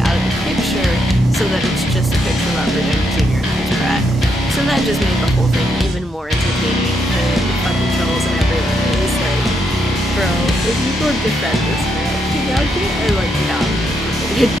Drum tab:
CC |----------------|x---------------|------------x---|x---------------|
HH |o-o-o-o-o-o-o-o-|--o-o-o-o-o-o-o-|o-o-o-o-o-o-----|--o-o-o-o-o-o-o-|
SD |----oo------o---|----oo------o---|----o-----------|--------o-------|
BD |o-----o-o-------|o-----o-o-------|o-----o-o---o---|o---------------|

CC |----------------|x---------------|----------------|
HH |o-o-o-o-o-o-o-o-|--o-o-o-o-o-o-o-|o-o-o-o-o-o-o-o-|
SD |--------o-------|--------o-------|--------o-------|
BD |o---o-----------|o---------------|o---o-----------|